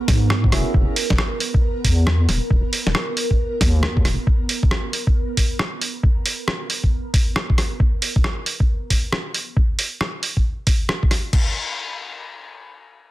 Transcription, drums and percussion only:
0.08 kick, snare, open hi-hat
0.30 cross-stick
0.44 kick
0.52 cross-stick, open hi-hat
0.74 kick
0.96 open hi-hat
1.10 kick, snare
1.18 cross-stick
1.40 open hi-hat
1.54 kick
1.84 kick, open hi-hat
2.07 cross-stick, snare
2.29 snare, open hi-hat
2.51 kick
2.73 open hi-hat
2.87 snare
2.95 cross-stick
3.17 open hi-hat
3.31 kick
3.61 kick, snare, open hi-hat
3.83 cross-stick
3.97 kick
4.05 cross-stick, open hi-hat
4.27 kick
4.49 open hi-hat
4.63 kick
4.71 cross-stick
4.93 open hi-hat
5.07 kick
5.37 kick, open hi-hat
5.59 cross-stick
5.81 open hi-hat
6.03 kick
6.26 open hi-hat
6.48 cross-stick
6.70 open hi-hat
6.84 kick
7.14 kick, open hi-hat
7.36 cross-stick
7.50 kick
7.58 cross-stick, open hi-hat
7.80 kick
8.02 open hi-hat
8.16 kick
8.24 cross-stick
8.46 open hi-hat
8.60 kick
8.90 kick, open hi-hat
9.12 cross-stick
9.34 open hi-hat
9.57 kick
9.79 open hi-hat
10.01 cross-stick
10.23 open hi-hat
10.37 kick
10.67 kick, open hi-hat
10.89 cross-stick
11.03 kick
11.11 cross-stick, open hi-hat
11.33 kick, crash

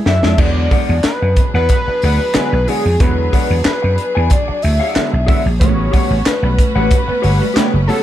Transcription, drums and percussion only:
0.06 snare
0.23 snare
0.38 kick, crash
0.71 kick, open hi-hat
1.04 snare, clap, closed hi-hat
1.36 kick, closed hi-hat
1.69 kick, closed hi-hat
2.02 open hi-hat
2.34 snare, clap, closed hi-hat
2.68 open hi-hat
3.00 kick, closed hi-hat
3.33 kick, open hi-hat
3.65 snare, clap, closed hi-hat
3.98 closed hi-hat
4.30 kick, closed hi-hat
4.62 open hi-hat
4.96 snare, clap, closed hi-hat
5.28 kick, open hi-hat
5.61 kick, closed hi-hat
5.93 kick, open hi-hat
6.26 snare, clap, closed hi-hat
6.59 kick, closed hi-hat
6.91 kick, closed hi-hat
7.24 open hi-hat
7.57 snare, clap, closed hi-hat
7.89 open hi-hat

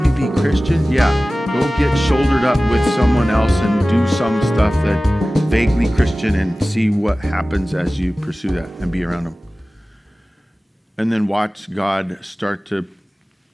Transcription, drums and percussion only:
0.05 kick, closed hi-hat, low conga
0.21 closed hi-hat, high conga
0.36 snare, closed hi-hat, high conga
0.52 kick, closed hi-hat, high conga
0.67 snare, open hi-hat, low conga
0.83 snare, closed hi-hat
0.98 kick, closed hi-hat
1.15 closed hi-hat
1.30 closed hi-hat
1.46 closed hi-hat, high conga
1.61 snare, closed hi-hat, low conga
1.78 closed hi-hat
1.92 closed hi-hat, low conga
2.08 kick, closed hi-hat
2.23 closed hi-hat
2.54 kick, closed hi-hat, low conga
2.71 closed hi-hat
2.86 snare, closed hi-hat, high conga
3.02 kick, closed hi-hat, high conga
3.17 open hi-hat, low conga
3.33 closed hi-hat
3.49 kick, closed hi-hat
3.65 closed hi-hat, high conga
3.80 closed hi-hat
3.97 closed hi-hat
4.11 snare, closed hi-hat
4.27 closed hi-hat
4.42 closed hi-hat, low conga
4.58 kick, closed hi-hat
4.73 closed hi-hat
4.90 closed hi-hat
5.04 kick, closed hi-hat
5.21 closed hi-hat, high conga
5.35 snare, closed hi-hat, high conga
5.52 kick, closed hi-hat
5.67 snare, low conga
5.84 snare
5.98 kick, crash
6.14 closed hi-hat
6.29 closed hi-hat
6.61 snare, closed hi-hat
6.78 closed hi-hat
6.92 closed hi-hat
7.08 kick
7.23 closed hi-hat
7.55 kick, closed hi-hat
7.71 closed hi-hat
7.86 snare, closed hi-hat
8.02 kick, closed hi-hat
8.18 open hi-hat
8.49 kick, closed hi-hat
8.66 closed hi-hat
8.80 closed hi-hat
8.96 closed hi-hat
9.11 snare, closed hi-hat
9.27 closed hi-hat
9.43 closed hi-hat
9.59 kick
9.74 closed hi-hat
9.91 closed hi-hat
10.05 kick, closed hi-hat
10.22 snare
10.37 snare, closed hi-hat
10.53 kick, closed hi-hat
10.68 snare, open hi-hat
10.85 snare

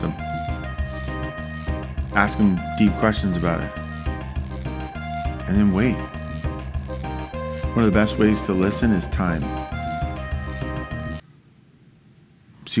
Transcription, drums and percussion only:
0.04 bombo rim, high timbale, short guiro
0.19 bombo rim, high conga, high timbale, long guiro
0.34 high conga
0.48 bombo low, bombo rim, high conga, high timbale, short guiro
0.64 bombo rim, high timbale, short guiro
0.78 bombo low, bombo rim, high conga, high timbale, long guiro
1.08 bombo rim, high conga, high timbale, short guiro
1.23 bombo rim, high conga, high timbale, short guiro
1.38 bombo rim, high conga, high timbale, long guiro
1.68 bombo low, bombo rim, high conga, high timbale, low timbale, short guiro
1.83 bombo rim, high timbale, short guiro
1.97 bombo low, bombo rim, high conga, high timbale, long guiro
2.27 bombo rim, high conga, high timbale, short guiro
2.42 bombo rim, high timbale, short guiro
2.57 bombo rim, high conga, high timbale, long guiro
2.87 bombo low, bombo rim, high conga, high timbale, low timbale, short guiro
3.02 bombo rim, high timbale, short guiro
3.16 bombo low, bombo rim, high conga, high timbale, long guiro
3.46 bombo rim, high conga, high timbale, short guiro
3.61 bombo rim, high timbale, short guiro
3.76 bombo rim, high conga, high timbale, long guiro
4.06 bombo low, bombo rim, high conga, high timbale, low timbale, short guiro
4.20 bombo rim, high timbale, short guiro
4.35 bombo low, bombo rim, high conga, high timbale, long guiro
4.65 bombo rim, high conga, high timbale, short guiro
4.80 bombo rim, high timbale, short guiro
4.95 bombo rim, high conga, high timbale, long guiro
5.25 bombo low, bombo rim, high conga, high timbale, short guiro
5.40 bombo rim, high timbale, short guiro
5.55 bombo low, bombo rim, high conga, high timbale, long guiro
5.84 bombo rim, high conga, high timbale, short guiro
5.99 bombo rim, high timbale, short guiro
6.14 bombo rim, high conga, high timbale, long guiro
6.29 high conga
6.44 bombo low, bombo rim, high conga, high timbale, low timbale, short guiro
6.59 bombo rim, high timbale, short guiro
6.74 bombo low, bombo rim, high conga, high timbale, long guiro
7.03 bombo rim, high conga, high timbale, short guiro
7.19 bombo rim, high timbale, short guiro
7.33 bombo rim, high conga, high timbale, long guiro
7.63 bombo low, bombo rim, high conga, high timbale, short guiro
7.78 bombo rim, high timbale, short guiro
7.93 bombo low, bombo rim, high conga, high timbale, long guiro
8.03 high timbale
8.13 high timbale
8.23 bombo rim, high conga, short guiro
8.38 bombo rim, short guiro
8.43 low timbale
8.53 bombo rim, high conga, long guiro
8.63 low timbale
8.68 high conga
8.73 low timbale
8.83 bombo low, bombo rim, high conga, low timbale, short guiro
8.93 low timbale
8.97 bombo rim, short guiro
9.03 low timbale
9.12 bombo low, bombo rim, high conga, low conga, high timbale, long guiro
9.42 bombo rim, high conga, high timbale, short guiro
9.57 bombo rim, high timbale, short guiro
9.72 bombo rim, high conga, low conga, high timbale, long guiro
9.86 high conga
10.01 bombo low, bombo rim, high conga, high timbale, short guiro
10.16 bombo rim, high timbale, short guiro
10.31 bombo low, bombo rim, high conga, low conga, high timbale, long guiro
10.61 bombo rim, high conga, high timbale, short guiro
10.76 bombo rim, high conga, high timbale, short guiro
10.91 bombo rim, high conga, low conga, high timbale, long guiro
11.06 high conga

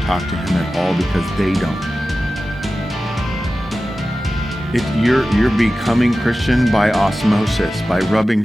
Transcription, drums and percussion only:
0.20 closed hi-hat
0.47 snare, closed hi-hat, tambourine
0.74 closed hi-hat
0.89 snare
1.01 kick, closed hi-hat
1.28 closed hi-hat
1.55 snare, closed hi-hat, tambourine
1.82 closed hi-hat
2.09 kick, closed hi-hat
2.36 closed hi-hat
2.63 snare, closed hi-hat, tambourine
2.90 closed hi-hat
3.05 snare
3.17 kick, closed hi-hat
3.44 kick, closed hi-hat
3.71 snare, closed hi-hat, tambourine
3.98 closed hi-hat
4.25 kick, closed hi-hat
4.51 closed hi-hat
4.78 snare, closed hi-hat, tambourine
5.05 closed hi-hat
5.32 kick, closed hi-hat
5.59 closed hi-hat
5.86 snare, closed hi-hat, tambourine
6.13 closed hi-hat
6.39 kick, closed hi-hat
6.67 closed hi-hat
6.94 snare, closed hi-hat, tambourine
7.20 closed hi-hat
7.47 kick, closed hi-hat
7.74 closed hi-hat
7.89 snare
8.01 snare, closed hi-hat, tambourine

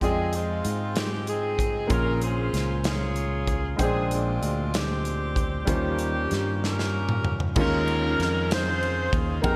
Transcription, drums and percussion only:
0.01 kick, closed hi-hat
0.33 closed hi-hat
0.65 closed hi-hat
0.96 snare, closed hi-hat
1.27 closed hi-hat
1.59 kick, closed hi-hat
1.90 kick, closed hi-hat
2.22 closed hi-hat
2.54 snare, closed hi-hat
2.84 snare, closed hi-hat
3.16 closed hi-hat
3.47 kick, closed hi-hat
3.79 kick, closed hi-hat
4.11 closed hi-hat
4.43 closed hi-hat
4.74 snare, closed hi-hat
5.05 closed hi-hat
5.36 kick, closed hi-hat
5.67 kick, closed hi-hat
5.99 closed hi-hat
6.31 snare, closed hi-hat
6.64 snare
6.79 snare
7.09 mid tom
7.25 floor tom
7.40 floor tom
7.56 kick, crash
7.88 ride
8.20 snare, ride
8.51 snare, ride
8.83 ride
9.13 kick, ride
9.44 kick, ride

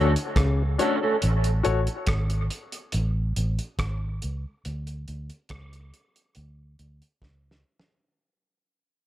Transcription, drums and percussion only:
0.16 closed hi-hat
0.36 kick, cross-stick, closed hi-hat
0.79 closed hi-hat
1.22 closed hi-hat
1.44 closed hi-hat
1.65 closed hi-hat
1.87 closed hi-hat
2.07 kick, cross-stick, closed hi-hat
2.30 closed hi-hat
2.50 closed hi-hat
2.72 closed hi-hat
2.92 closed hi-hat
3.36 closed hi-hat
3.59 closed hi-hat
3.79 kick, cross-stick, closed hi-hat
4.22 closed hi-hat
4.65 closed hi-hat
4.87 closed hi-hat
5.08 closed hi-hat
5.30 closed hi-hat
5.49 kick, cross-stick, closed hi-hat
5.73 closed hi-hat
5.94 closed hi-hat
6.16 closed hi-hat
6.35 closed hi-hat
6.79 closed hi-hat
7.02 closed hi-hat
7.22 kick, snare
7.51 snare
7.80 snare

